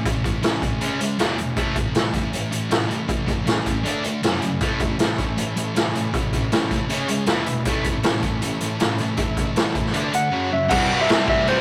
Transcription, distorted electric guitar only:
0.06 A2 E3
0.24 A2 E3
0.43 A2 E3
0.63 A2 E3
0.81 C#3 G#3 C#4
1.00 C#3 G#3
1.18 E2 B2 E3
1.38 E2 B2
1.57 A2 E3 A3
1.75 A2 E3
1.96 A2 E3
2.15 A2 E3
2.33 A2 E3
2.51 A2 E3
2.70 A2 E3
2.89 A2 E3
3.07 A2 E3
3.26 A2 E3
3.46 A2 E3
3.65 A2 E3
3.84 D3 A3 D4
4.04 D3 A3
4.23 F#2 C#3 F#3
4.42 F#2 C#3
4.61 A2 E3 A3
4.81 A2 E3
4.99 A2 E3
5.19 A2 E3
5.37 A2 E3
5.56 A2 E3
5.75 A2 E3
5.95 A2 E3
6.13 A2 E3
6.34 A2 E3
6.52 A2 E3
6.72 A2 E3
6.89 C#3 G#3 C#4
7.09 C#3 G#3
7.27 E2 B2 E3
7.47 E2 B2
7.66 A2 E3 A3
7.86 A2 E3
8.04 A2 E3
8.24 A2 E3
8.42 A2 E3
8.61 A2 E3
8.81 A2 E3
8.99 A2 E3
9.18 A2 E3
9.39 A2 E3
9.56 A2 E3
9.75 A2 E3
9.93 D3 A3 D4
10.13 D3 A3
10.31 F#2 C#3 F#3
10.51 F#2 C#3
10.69 C3 G3
10.73 C4
10.88 C4
10.93 G3
11.07 C3 G3
11.12 C4
11.27 C4
11.32 G3
11.46 C3 G3
11.51 C4

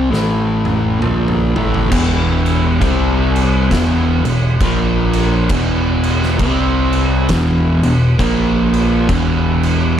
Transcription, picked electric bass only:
0.13 A1
1.03 A#1
1.56 A1
1.92 E1
2.81 C2
3.71 E1
4.25 E1
4.61 A#1
5.50 E1
6.40 C2
7.30 E1
7.83 E1
8.19 A#1
9.09 E1

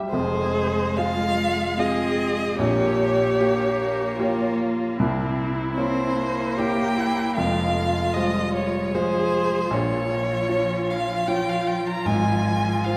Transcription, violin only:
0.09 C5
0.97 F5
1.79 D#5
2.59 C#5
5.75 C5
6.58 G5
7.36 F5
8.14 D#5
8.55 C#5
8.95 C5
9.73 C#5
10.90 F5
11.28 G5
11.49 F5
11.67 G5
11.87 A#5
12.06 G#5
12.84 F5

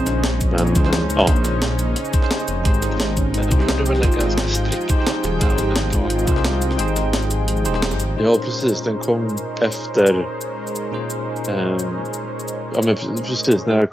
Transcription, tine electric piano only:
Already playing: G#3 C#4 D#4 G#4 C5
0.75 C#4 D#4 G#4 C5
0.83 C#4 D#4 G#4 C5
1.25 C#4 D#4 G#4 C5
2.12 C#4 D#4 G#4 C5
2.21 C#4 D#4 G#4 C5
2.64 D#4 G4 G#4 C5
3.51 D#4 G4 G#4 C5
3.59 G#3 D#4 G4 C5
4.02 D#4 G4 G#4 C5
4.89 D#4 G4 G#4 C5
4.97 D#4 G4 G#4 C5
5.39 D#4 G4 G#4 C5
6.27 D#4 G4 G#4 C5
6.35 D#4 G4 G#4 C5
6.77 D#4 G#4 C5 G5
7.64 D#4 G4 G#4 C5
7.72 D#4 G4 G#4 C5
8.15 A#2 C#4 D#4 F4 G#4 C5
10.91 A#2 C#4 D#4 F4 G#4 C5
13.67 G#3 D#4 G4 G#4 C5

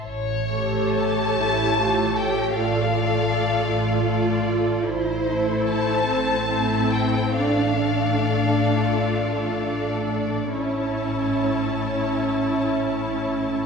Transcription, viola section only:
0.51 A3 G4
1.79 A3 G4
2.56 A3 F4
2.93 A3 F4
4.06 A3 F4
5.27 A3 E4
6.49 A3 E4
7.36 A3 D4
7.81 A3 D4
9.35 A3 D4
10.53 C#4 E4

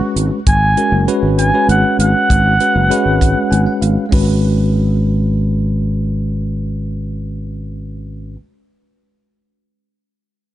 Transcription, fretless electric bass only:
0.16 G#1
0.47 G#1
0.92 F#1
1.23 G#1
1.69 G#1
1.99 G#1
2.30 G#1
2.76 F#1
3.06 G#1
3.52 G#1
3.82 G#1
4.12 G#1

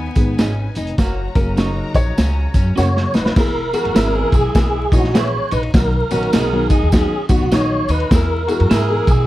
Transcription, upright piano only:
0.16 D#3 G#3 B3
1.35 C#3 F#3 A#3 A#4
1.96 C#5
2.78 C#3 F#3 A#3 F#5
3.37 E3 G#3 B3 E4 G#4
3.73 E3 G#3 B3 E4 G#4
4.14 E3 G#3 B3 E4 G#4
4.55 E3 G#3 B3 E4 A#4
4.92 E3 G#3 B3 E4 G#4
5.14 E3 G#3 B3 E4 G#4
5.74 D#3 F#3 B3 D#4 F#4
6.11 D#3 F#3 B3 D#4 F#4
6.52 D#3 F#3 B3 D#4 F#4
6.92 D#3 F#3 B3 D#4 F#4
7.29 D#3 F#3 B3 D#4 F#4
7.52 D#3 F#3 B3 D#4 F#4
8.12 E3 G#3 B3 E4 G#4
8.49 E3 G#3 B3 E4 G#4
8.90 E3 G#3 B3 E4 G#4

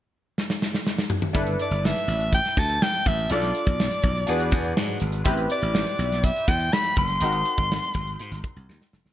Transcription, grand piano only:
1.33 D4 E4 A4 B4
3.30 D4 F4 A4 D5
4.27 D4 F#4 G#4 B4
5.24 C4 E4 G4 B4
7.21 C4 D#4 F#4 A#4

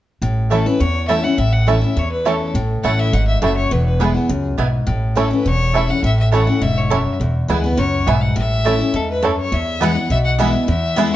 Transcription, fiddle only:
0.51 A4
0.66 B4
0.80 C#5
1.08 E5
1.23 F#5
1.38 E5
1.53 F#5
1.68 E5
1.98 C#5
2.12 B4
2.28 A4
2.84 F#5
2.99 E5
3.13 F#5
3.27 E5
3.43 E5
3.57 C#5
3.72 B4
3.86 B4
4.01 G#4
5.19 A4
5.33 B4
5.47 C#5
5.77 E5
5.90 F#5
6.04 E5
6.19 E5
6.33 F#5
6.62 E5
6.78 C#5
6.94 E5
7.50 G#4
7.65 B4
7.79 C#5
8.07 E5
8.22 F#5
8.37 E5
8.96 A4
9.11 B4
9.24 A4
9.40 C#5
9.54 E5
9.84 F#5
10.11 E5
10.25 F#5
10.40 E5
10.69 E5

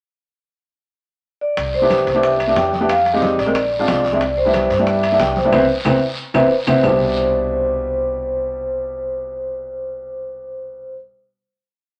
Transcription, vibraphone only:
1.41 D5
1.74 C5
2.23 E5
2.57 G5
2.89 F5
3.19 D5 D#5
3.39 D5
4.05 D5
4.37 C5
4.87 E5
5.20 G5
5.36 C5
5.53 B4 C5 E5
5.85 B4 C5 E5
6.35 B4 C5 E5
6.68 B4 C5 E5
6.84 C5

